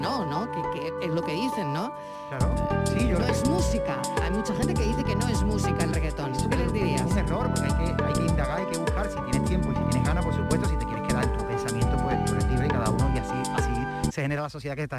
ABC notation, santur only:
X:1
M:4/4
L:1/16
Q:"Swing 16ths" 1/4=102
K:Edor
V:1 name="Santur"
d z D z B z3 D z d z4 z | D z G z3 D z B z D z G z3 | D z B z D z G z3 D z B z D z | B z3 D z d z D z B z3 D z |
d z D z B z3 D z d z G G G z | D z G z3 D z B z D z G z3 |]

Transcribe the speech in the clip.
no, ¿no? Que, que es lo que dicen, ¿no? Claro. Sí, yo no es música. Hay mucha gente que dice que no es música el reggaetón. ¿Tú qué Es- les dirías? Es un error porque hay que, hay que indagar, hay que buscar si tienes tiempo y si tienes ganas, por supuesto, si te quieres quedar en tu pensamiento, pues tú eres libre y cada uno y así, así se genera la sociedad que se está